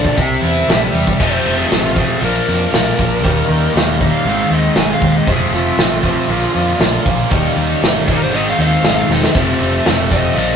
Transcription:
Already playing: A#1 A#2 D3 F3 D4 D5
0.05 kick
0.15 C2 C3 E5, kick, open hi-hat
0.41 E2 C4 E4, open hi-hat
0.68 A#1 C3 G3, snare, open hi-hat
0.93 E2 C3 G3, open hi-hat
1.07 kick
1.18 F1 F2 C3 F3 A3 C4 D#5, kick, crash
1.33 C5
1.43 F1 F3 A3 C4, open hi-hat
1.58 G#4
1.68 A1 C3 F3 A3 C4, snare, open hi-hat
1.85 F4
1.95 F2 C3 F3 A3 C4 G#4, kick, open hi-hat
2.20 A#1 A#2 F3 A#3 D4, open hi-hat
2.25 A#4
2.46 F2 A#2 F3 A#3 D4, snare, open hi-hat
2.72 A#1 A#2 F3 A#3 D4, snare, open hi-hat
2.97 A#1 F3 A#3 D4, kick, open hi-hat
3.23 D#2 D#3 G3 A#3 D#4, kick, open hi-hat
3.48 D#2 G3 A#3 D#4, open hi-hat
3.74 D#2 D#3 G3 A#3 D#4, snare, open hi-hat
4.00 D#3 G3 A#3 D#4 F5, kick, open hi-hat
4.25 G#1 G#2 D#3 G#3 C4, open hi-hat
4.29 D#4
4.50 D#2 D#3 G#3 C4 D#4, open hi-hat
4.55 G#2
4.59 D#5
4.75 G#1 D#3, snare, open hi-hat
4.79 G#3 C4 D#4 G#5
4.93 F5
5.01 D#2 G#3 C4 D#4, kick, open hi-hat
5.17 D#5
5.27 F1 F2 C3 F3 A3 C4 F4, kick, open hi-hat
5.32 G#4
5.51 F1 F4, open hi-hat
5.55 A3 C4 F4
5.77 A1 F3 A3 C4 F4, snare, open hi-hat
6.02 F3 A3 C4 F4, kick, open hi-hat
6.28 A#1 A#2 D3 F3 A#3 F4, open hi-hat
6.54 F2 A#2 D3 F3 A#3 F4, open hi-hat
6.79 A#1 D3 F3 A#3 F4, snare, open hi-hat
7.05 A#1 F3 A#3 F4, kick, open hi-hat
7.29 D#2 D#3 G3 A#3 D#4, kick, open hi-hat
7.56 D#2 G3 A#3 D#4, open hi-hat
7.82 G1 D#3 G3 A#3 D#4, snare, open hi-hat
8.08 D#3 G3 A#3 D#4 A#4, kick, open hi-hat
8.22 C5
8.32 G#1 G#2 D#3 G#3 C4 D#4 D#5, open hi-hat
8.50 F5
8.57 D#2 G#2 D#3 G#3 C4 D#4, snare, open hi-hat
8.61 F5
8.82 G#1 D#3 G#3 C4 D#4, snare, open hi-hat
9.08 E1 G#3 C4 D#4, snare
9.23 snare
9.33 F1 F2 C3 F3 A3 C4, kick, open hi-hat
9.58 F1 F3 A3 C4, open hi-hat, tambourine
9.84 F1 C3 F3 A3 C4, snare, open hi-hat, tambourine
10.09 F2 C3 F3 A3 C4 D#5, kick, open hi-hat, tambourine
10.35 A#1 A#2 F3 A#3 D4, open hi-hat, tambourine

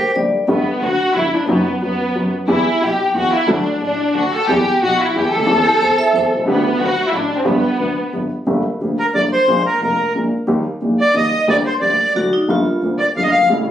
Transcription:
Already playing: G4
0.00 C5
0.16 G1 G2 D3 G3 A#3 G4 D5
0.48 G1 G2 D3 A3 B3 G4
0.82 D2 D3 F#4
1.15 G1 G2 E4
1.33 D4
1.48 F#1 F#2 D#3 F#3 B3 F#4
1.82 F#1 F#2 F#3 B3
2.15 F#1 F#2 F#3
2.48 E2 E3 G3 B3 E4 G4
2.81 B1 B2 G4
3.15 E2 E3 F#4
3.33 E4
3.47 D2 D3 F#3 A3 D4 F#4
3.81 A1 A2 D4
4.14 D2 D3 F#4
4.33 A4
4.48 E2 E3 G3 B3 G4
4.82 B1 B2 F#4
5.01 E4
5.15 E2 E3 G4
5.32 D2 A4
5.36 C#2 D2
5.44 D#2 E2 E3 A3 C4 A4
5.49 E2
5.66 G4
5.80 E2 E3 C5
5.98 E5
6.13 E2 E3 C5
6.31 B1 C2
6.39 C2
6.44 C#2 D2 D3 G3 B3 G4
6.50 B3
6.80 D2 D3 F#4
7.07 E4
7.12 A1 A2 D4
7.37 C4
7.45 G1 G2 D3 G3 B3 G4
7.79 D2 D3
8.13 G1 G2
8.47 G1 G2 D3 A3 A#3 G4
8.81 D2 D3 A3 A#3 G4
8.98 A#4
9.14 G1 G2 D3 A3 A#3 G4 D5
9.33 C5
9.47 A#1 A#2 D3 G#3 A#3 F4
9.66 A#4
9.81 F1 F2 D3 G#3 A#3 F4 A#4
10.14 A#1 A#2 D3 G#3 A#3 F4
10.47 D#2 D#3 G3 A#3 G4
10.81 A#1 A#2 D#3 G3 A#3 G4
11.00 D5
11.14 D#2 D#3 G3 A#3 G4 D#5
11.48 D2 D3 G3 A#3 G4 D5
11.66 C5
11.81 D2 D3 G3 A#3 G4 D5
12.14 D2 D3 F#3 A3 F#4
12.33 D#4
12.48 G1 G2 D3 G3 A#3 F4
12.82 D2 D3 G3 A#3 F4
12.99 D5
13.17 G1 G2 D3 G3 A#3 F4 F5
13.23 D#5
13.30 G1 F5
13.38 F#1
13.42 G1
13.46 G#1 A1 A2 C#3 G3
13.50 A1 A3 E4

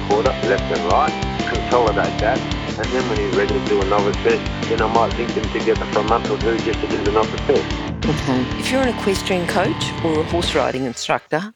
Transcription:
Already playing: G2 D3 G3 D6
0.09 B1 D3 G3, snare
0.13 G2 D6
0.26 C2 C3 G3 C4 E5, kick, ride
0.42 C2, snare
0.58 C2 E5, kick, ride
0.75 C2 F5, snare
0.91 C2, kick, ride
0.95 G5
1.07 C2, snare
1.22 C2, kick, ride
1.38 D1 D2 A2 F5, snare
1.43 D3
1.55 D1, kick, ride
1.70 D1, snare
1.87 D1, kick, ride
2.03 D1, snare
2.19 D1, kick, ride
2.36 D1, snare
2.51 D1 D2 A2 D3, kick, ride
2.69 D1, snare
2.83 C2 C3 G3, kick, crash
2.88 C4
3.00 C2, snare
3.16 C2, kick, open hi-hat
3.32 C2 C3 G3 C4, snare
3.49 C2, kick, open hi-hat
3.67 C2, snare
3.80 C2 C3 G3 C4, kick, open hi-hat
3.99 C2, snare
4.12 G1 G2 D3 G3, kick, open hi-hat
4.30 G1, snare
4.46 G1, kick, open hi-hat
4.61 G1 G2 D3 G3, snare
4.78 G1, kick, open hi-hat
4.95 G1, snare
5.10 D2 G2 D3 G3, kick, open hi-hat
5.29 B1, snare
5.43 C2 C3 G3 C4, kick, open hi-hat
5.60 C2, snare
5.75 C2, kick, open hi-hat
5.92 C2 C3 G3 C4, snare
6.08 C2, kick, open hi-hat
6.25 C2, snare
6.40 C2 C3 G3 C4, kick, open hi-hat
6.57 D1 D2 A2 D3, snare
6.73 D1, kick, open hi-hat
6.90 D1, snare
7.05 D1 D2 A2 D3, kick, open hi-hat
7.23 D1, snare
7.38 D1, kick, open hi-hat
7.54 D1 D2 A2 D3, snare
7.71 A1, kick, snare
7.87 A1, floor tom
8.02 D1 D2 A2, kick, crash
8.06 D3
8.19 kick, crash
8.35 crash
8.51 kick, crash
8.67 crash
8.83 kick, crash
8.99 crash
9.15 kick, crash
9.32 crash
9.49 snare
9.65 high tom
9.82 high tom
9.98 mid tom
10.15 mid tom
10.31 floor tom
10.43 D1 D2 A2 D3, kick, snare, crash

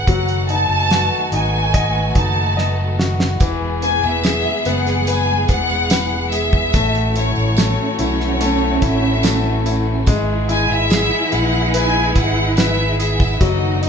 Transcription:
Already playing: B3 F#5
0.07 F#1 D#3 F#3 A3 F#4, kick, closed hi-hat
0.28 closed hi-hat
0.49 D#4 A5, closed hi-hat
0.69 F#1
0.91 F#4, snare, closed hi-hat
1.32 G#1 D#4 G#5, closed hi-hat
1.74 D#5, kick, closed hi-hat
2.15 F#1 D#4 A5, kick, closed hi-hat
2.57 D#5, snare
2.99 F#4, snare
3.20 snare
3.40 E1 E3 G#3 B3 G#4, kick, closed hi-hat, tambourine
3.82 B3 G#5, closed hi-hat, tambourine
4.03 E1 E5, tambourine
4.23 G#3 G#4, snare, closed hi-hat, tambourine
4.65 F#1 B3 F#5, closed hi-hat, tambourine
4.87 snare, closed hi-hat
5.07 B4 G#5, closed hi-hat, tambourine
5.49 E1 B3 F#5, kick, closed hi-hat, tambourine
5.70 tambourine
5.90 B4, snare, closed hi-hat, tambourine
6.32 G#4 E5, closed hi-hat, tambourine
6.53 kick
6.73 A1 A3 C#4 F#4, kick, closed hi-hat, tambourine
6.95 closed hi-hat
7.15 E4 C#5, closed hi-hat, tambourine
7.36 A1, tambourine
7.57 A3 C#4, snare, closed hi-hat, tambourine
7.99 B1 E4 C#5, closed hi-hat, tambourine
8.20 snare
8.41 A3, closed hi-hat, tambourine
8.82 A1 E4 E5, kick, closed hi-hat, tambourine
9.23 A3, snare, closed hi-hat, tambourine
9.66 E4, closed hi-hat, tambourine
10.06 G#1 G#3 B3 E4 G#4, kick, closed hi-hat, tambourine
10.49 E4 G#5, closed hi-hat, tambourine
10.70 G#1 E5, tambourine
10.90 G#4, snare, closed hi-hat, tambourine
11.32 A#1 E4 F#5, closed hi-hat, tambourine
11.74 B4 G#5, closed hi-hat, tambourine
12.15 G#1 E4 F#5, kick, closed hi-hat, tambourine
12.57 B4 E5, snare, closed hi-hat, tambourine
12.99 G#4 E5, closed hi-hat, tambourine
13.20 kick, tambourine
13.41 F#1 D#3 F#3 A3 D#4 F#4 D#5, kick, closed hi-hat, tambourine
13.82 D#4 D#5, closed hi-hat, tambourine

